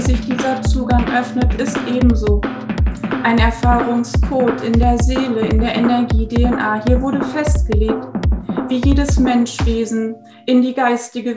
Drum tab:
HH |x-x-x-x-x-x-x-x-|x-x-x-x-x-x-x-x-|x-x-x-x-x-x-x-x-|--x-x-x-x-x-x-x-|
SH |--xx--x-x-x---xx|--xx--x---x---xx|--xx--x-------xx|--xx--x-------xx|
CP |----------------|----------------|----------------|----------------|
SD |-o-oo------oo---|-o-oo-------o--o|-o-oo------oo---|-o-oo-------o--o|
BD |o------o--o-----|o------oo-o-----|o------o--o-----|o------oo-o-----|

HH |--x-x-x-x-x-x-x-|x-x-x-x-x---x-x-|--x-x-x-x---x-x-|----------------|
SH |--xx--x-------xx|--xx--x-------x-|--x---x-------xx|----------------|
CP |----------------|----------------|----------------|x---------------|
SD |-o-oo------oo---|-o-oo-------o--o|-o-oo------oo---|o---------------|
BD |o------o--o-----|o------oo-o-----|o------oo-o-----|o---------------|